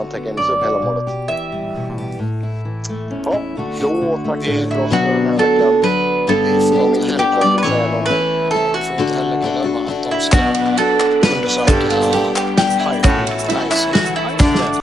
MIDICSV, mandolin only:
0, 0, Header, 1, 2, 480
1, 0, Start_track
1, 0, Tempo, 455235
1, 869, Time_signature, 3, 2, 24, 8
1, 5188, Tempo, 450789
1, 15710, End_track
2, 0, Start_track
2, 0, Title_t, "Mandolin"
2, 0, Program_c, 0, 25
2, 393, Note_on_c, 0, 74, 55
2, 1348, Note_off_c, 0, 74, 0
2, 1352, Note_on_c, 0, 76, 73
2, 2030, Note_off_c, 0, 76, 0
2, 4963, Note_on_c, 0, 64, 60
2, 5179, Note_off_c, 0, 64, 0
2, 5200, Note_on_c, 0, 66, 91
2, 5643, Note_off_c, 0, 66, 0
2, 5689, Note_on_c, 0, 69, 97
2, 6162, Note_on_c, 0, 71, 108
2, 6175, Note_off_c, 0, 69, 0
2, 6646, Note_on_c, 0, 69, 98
2, 6651, Note_off_c, 0, 71, 0
2, 7317, Note_off_c, 0, 69, 0
2, 7603, Note_on_c, 0, 67, 101
2, 7843, Note_on_c, 0, 74, 121
2, 7845, Note_off_c, 0, 67, 0
2, 8008, Note_off_c, 0, 74, 0
2, 8019, Note_on_c, 0, 71, 96
2, 8065, Note_off_c, 0, 71, 0
2, 8070, Note_on_c, 0, 73, 105
2, 8522, Note_off_c, 0, 73, 0
2, 8527, Note_on_c, 0, 71, 118
2, 8984, Note_off_c, 0, 71, 0
2, 9007, Note_on_c, 0, 69, 93
2, 9241, Note_off_c, 0, 69, 0
2, 9256, Note_on_c, 0, 66, 87
2, 10180, Note_off_c, 0, 66, 0
2, 10717, Note_on_c, 0, 64, 82
2, 10952, Note_off_c, 0, 64, 0
2, 10956, Note_on_c, 0, 66, 102
2, 11427, Note_off_c, 0, 66, 0
2, 11432, Note_on_c, 0, 69, 104
2, 11907, Note_on_c, 0, 71, 117
2, 11925, Note_off_c, 0, 69, 0
2, 12378, Note_on_c, 0, 69, 99
2, 12403, Note_off_c, 0, 71, 0
2, 13061, Note_off_c, 0, 69, 0
2, 13343, Note_on_c, 0, 67, 116
2, 13571, Note_off_c, 0, 67, 0
2, 13575, Note_on_c, 0, 64, 106
2, 13805, Note_off_c, 0, 64, 0
2, 13821, Note_on_c, 0, 66, 114
2, 14538, Note_off_c, 0, 66, 0
2, 14542, Note_on_c, 0, 64, 101
2, 14769, Note_off_c, 0, 64, 0
2, 14782, Note_on_c, 0, 66, 99
2, 15020, Note_off_c, 0, 66, 0
2, 15024, Note_on_c, 0, 64, 107
2, 15251, Note_off_c, 0, 64, 0
2, 15269, Note_on_c, 0, 62, 74
2, 15710, Note_off_c, 0, 62, 0
2, 15710, End_track
0, 0, End_of_file